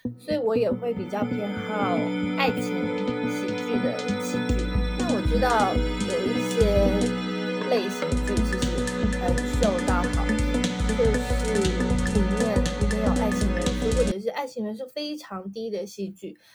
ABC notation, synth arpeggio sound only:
X:1
M:4/4
L:1/16
Q:"Swing 16ths" 1/4=119
K:Bm
V:1 name="Synth arpeggio sound"
B, z A, z B, B, z A, z B, B, z A, z B, B, | z A, z B, B, z A, z B, B, z A, z B, B, z | ^G, z B, B, z G, z B, B, z G, z B, B, z G, | z B, B, z ^G, z B, B, z8 |
B, z A, z B, B, z A, z B, B, z A, z B, B, | z A, z B, B, z A, z B, B, z A, z B, B, z | ^G, z B, B, z G, z B, B, z G, z B, B, z G, |]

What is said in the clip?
所以我也会比较偏好爱情喜剧的戏剧。那我知道有一些类型剧其实很受到好评，就是里面没有爱情元素，或者是爱情元素非常低的戏剧。